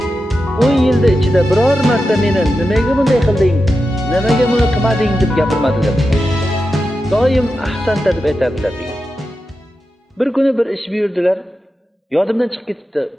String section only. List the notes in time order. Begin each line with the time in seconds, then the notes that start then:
Already playing: B4 B5
0.93 A4 A5
3.68 F#4 F#5
6.13 E4 E5
6.75 G#4 G#5
7.05 F#4 F#5
7.35 A4 A5
7.65 G#4 G#5
8.57 D#4 D#5
9.19 F#4 F#5
9.50 E4 E5
9.79 G#4 G#5
10.10 E4 E5
10.41 D#4 D#5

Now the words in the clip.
O'n yilni ichida biror marta meni nimaga bunday qilding? Nimaga buni qilmading? deb gapirmadilar degan. Doim ahsanta deb aytardilar degan. Bir kuni bir ish buyurdilar yodimdan chiqib ketibdi